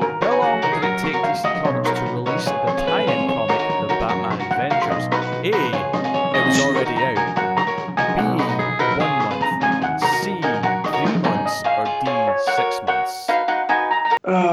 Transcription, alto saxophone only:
0.42 0.74 F#4 medium
0.72 0.84 G#4 medium
0.82 1.14 A#4 medium
2.87 3.06 B4 loud
3.08 3.27 C#5 loud
3.28 4.06 C#5 medium
6.14 6.33 C#5 loud
6.34 6.82 D#5 loud
8.59 8.81 G#4 loud
8.80 8.99 A#4 loud
9.00 9.29 G#4 medium

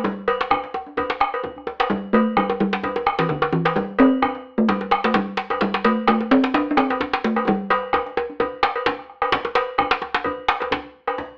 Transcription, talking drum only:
0.05 1.67 G3 medium
1.90 2.11 G3 medium
2.13 2.38 A3 medium
2.37 2.60 G3 medium
2.60 3.15 G3 medium
3.19 3.24 E3 medium
3.30 3.54 D3 medium
3.53 3.77 E3 medium
3.76 3.99 G3 medium
4.00 4.59 C4 loud
4.58 4.70 A3 medium
4.69 5.06 G3 medium
5.05 5.16 A3 medium
5.15 5.51 G3 medium
5.62 5.87 G3 medium
5.85 6.08 A3 medium
6.08 6.33 A3 medium
6.31 6.56 C4 medium
6.54 6.71 D4 medium
6.71 6.79 D4 medium
6.77 7.24 C4 medium
7.25 7.35 A3 medium
7.48 9.06 G3 medium

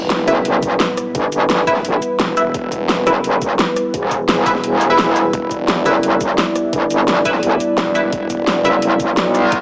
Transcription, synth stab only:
0.28 0.34 E4 medium
0.28 0.34 B4 medium
0.28 0.34 E5 loud
1.67 1.73 E4 loud
1.67 1.73 B4 medium
1.67 1.73 E5 loud
2.37 2.43 E4 medium
2.37 2.43 B4 medium
2.37 2.43 E5 medium
3.07 3.13 E4 medium
3.07 3.13 B4 medium
3.07 3.13 E5 loud
4.46 4.52 E4 loud
4.46 4.52 B4 medium
4.46 4.52 E5 loud
4.90 5.84 E4 loud
4.90 5.84 B4 medium
4.90 5.84 E5 loud
5.86 5.92 E4 medium
5.86 5.92 B4 medium
5.86 5.92 E5 loud
7.25 7.31 E4 loud
7.25 7.31 B4 medium
7.25 7.31 E5 loud
7.95 8.01 E4 medium
7.95 8.01 B4 medium
7.95 8.01 E5 medium
8.65 8.71 E4 medium
8.65 8.71 B4 medium
8.65 8.71 E5 loud

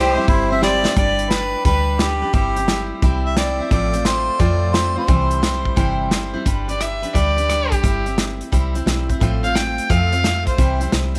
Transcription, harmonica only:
0.00 0.27 G4 medium
0.29 0.50 E4 medium
0.52 0.62 E5 loud
0.63 0.95 D5 loud
0.98 1.32 D5 medium
1.31 1.65 B4 medium
1.66 2.01 B4 medium
2.00 2.34 G4 medium
2.35 2.87 G4 medium
3.26 3.36 E5 medium
3.37 3.69 D5 medium
3.72 4.08 D5 medium
4.06 4.42 C5 medium
4.40 4.76 D5 medium
4.75 4.97 C5 medium
4.98 6.08 C5 medium

